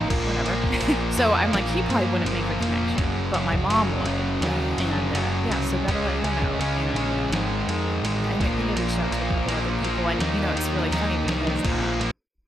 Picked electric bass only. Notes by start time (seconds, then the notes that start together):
0.11 A#1
0.45 A#1
0.82 A#1
1.17 F2
1.53 A#1
1.88 G2
2.25 G1
2.60 F1
2.98 F#1
3.33 F#1
3.68 F#1
4.04 F#1
4.41 D#2
4.78 F#1
5.13 F#1
5.50 C2
5.88 C#2
6.23 C#2
6.59 C#2
6.93 A#1
7.30 G#1
7.68 F2
8.02 A1
8.41 A#1
8.73 A#1
9.11 A#1
9.46 A#1
9.82 A#1
10.19 D#2
10.54 D#2
10.90 D#2
11.25 C2
11.65 A#1
11.98 A#1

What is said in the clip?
whatever. so I'm like, he probably wouldn't make the connection, but my mom would. Right. And uh, yeah, so got to let her know. And uh, I, think I reached out to a couple other people, and you know, it's really funny because um,